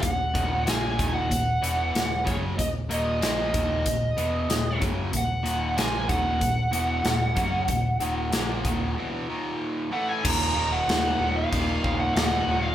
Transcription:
<<
  \new Staff \with { instrumentName = "Lead electric guitar" } { \time 4/4 \key ees \minor \tempo 4 = 94 ges''4 aes''8. ges''4.~ ges''16 des''8 | ees''8 ees''2. r8 | ges''4 aes''8 ges''2~ ges''8~ | ges''2. r8 ges''16 aes''16 |
bes''8. ges''4 f''4 ges''16 ges''8. f''16 | }
  \new Staff \with { instrumentName = "Overdriven electric guitar" } { \clef bass \time 4/4 \key ees \minor <ees, bes,>8 <ees, bes, ees>8 <bes, f bes>8 <ees, bes, ees>8 <ees, bes,>8 <fes, ces fes>8 <ees, bes,>8 <ges, des ges>8 | <ees, bes,>8 <ees, bes, ees>8 <bes, f bes>8 <ees, bes, ees>8 <ees, bes,>8 <fes, ces fes>8 <ees, bes,>8 <ges, des ges>8 | <ees, bes,>8 <ees, bes, ees>8 <bes, f bes>8 <ees, bes, ees>8 <ees, bes,>8 <fes, ces fes>8 <ees, bes,>8 <ges, des ges>8 | <ees, bes,>8 <ees, bes, ees>8 <bes, f bes>8 <ees, bes, ees>8 <fes, ces fes>8 <ees, bes, ees>4 <a, fes a>8 |
<ees, bes, ees>8 <ees, bes, ees>8 <ees, bes, ees>8 <ees, bes, ees>8 <ees, bes, ees>8 <ees, bes, ees>8 <ees, bes, ees>8 <ees, bes, ees>8 | }
  \new Staff \with { instrumentName = "Picked electric bass" } { \clef bass \time 4/4 \key ees \minor ees,,8 ees,,8 bes,,8 ees,,8 ees,,8 fes,,8 ees,,8 ges,,8 | ees,,8 ees,,8 bes,,8 ees,,8 ees,,8 fes,,8 ees,,8 ges,,8 | ees,,8 ees,,8 bes,,8 ees,,8 ees,,8 fes,,8 ees,,8 ges,,8 | ees,,8 ees,,8 bes,,8 ees,,8 r2 |
ees,,8 ees,,8 ees,8 ees,,8 ees,,8 ees,,8 ees,,8 ees,,8 | }
  \new DrumStaff \with { instrumentName = "Drums" } \drummode { \time 4/4 <hh bd>8 <hh bd>8 <hh sn>8 <hh bd>8 <hh bd>8 hh8 <hh sn>8 <hh bd>8 | <hh bd>8 hh8 <hh sn>8 <hh bd>8 <hh bd>8 hh8 <hh sn>8 <hh bd>8 | <hh bd>8 hh8 <hh sn>8 <hh bd>8 <hh bd>8 hh8 <hh sn>8 <hh bd>8 | <hh bd>8 hh8 <hh sn>8 <hh bd>8 r4 r4 |
<cymc bd>4 <cymc sn>4 <cymc bd>8 bd8 <cymc sn>4 | }
>>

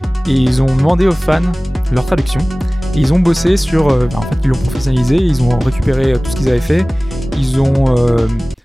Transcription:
<<
  \new Staff \with { instrumentName = "Ambient pad" } { \clef bass \time 4/4 \key e \dorian \tempo 4 = 140 fis1~ | fis1~ | fis1~ | fis1~ |
fis1 | }
  \new Staff \with { instrumentName = "Synth arpeggio sound" } { \clef bass \time 4/4 \key e \dorian fis16 fis'16 fis16 r16 fis16 e16 fis'16 fis16 r16 fis'16 r16 fis'16 fis16 fis'16 fis16 r16 | fis16 e16 fis'16 fis16 r16 fis'16 r16 fis'16 fis16 fis'16 fis16 r16 a16 fis16 fis16 e16 | e16 d16 e'16 fis16 r16 e16 r16 e'16 e16 e'16 e16 r16 e16 d16 e'16 fis16 | r16 e16 r16 e'16 e16 e'16 e16 r16 e16 d16 e'16 fis16 r16 e16 r16 e'16 |
e16 e'16 e16 r16 e16 d16 e'16 fis16 r16 e16 r16 e'16 e16 e'16 e16 r16 | }
  \new Staff \with { instrumentName = "Detuned saw bass" } { \clef bass \time 4/4 \key e \dorian r8 fis,,16 fis,,16 r8 fis,,16 fis,16 r8 fis,,16 fis,,16 r8 fis,,16 fis,,16 | r8 fis,,16 fis,,16 r8 fis,,16 fis,,16 r8 g,,16 g,,16 r8 e,,16 e,,16 | r8 e,,16 e,,16 r8 e,,16 e,16 r8 e,,16 e,,16 r8 e,,16 e,,16 | r8 e,,16 e,,16 r8 e,,16 e,,16 r8 b,,16 fis,,16 r8 e,16 e,16 |
r8 e,,16 e,,16 r8 e,,16 e,16 r8 e,,16 e,,16 r8 e,,16 e,,16 | }
  \new DrumStaff \with { instrumentName = "Drums" } \drummode { \time 4/4 <hh bd>16 hh16 hho16 hh16 <hh bd sn>16 hh16 hho16 hh16 <hh bd>16 hh16 hho16 hh16 <hh bd sn>16 hh16 hho16 hh16 | <hh bd>16 hh16 hho16 hh16 <hh bd sn>16 hh16 <hho bd>16 hh16 <hh bd>16 hh16 hho16 hh16 <hh bd sn>16 hh16 hho16 hh16 | <hh bd>16 hh16 hho16 hh16 <hh bd sn>16 hh16 hho16 hh16 <hh bd>16 hh16 hho16 hh16 <hh bd sn>16 hh16 hho16 hh16 | <hh bd>16 hh16 hho16 hh16 <hh bd sn>16 hh16 <hho bd>16 hh16 <hh bd>16 hh16 hho16 hh16 <hh bd sn>16 hh16 hho16 hh16 |
<hh bd>16 hh16 hho16 hh16 <hh bd sn>16 hh16 hho16 hh16 <hh bd>16 hh16 hho16 hh16 <hh bd sn>16 hh16 hho16 hh16 | }
>>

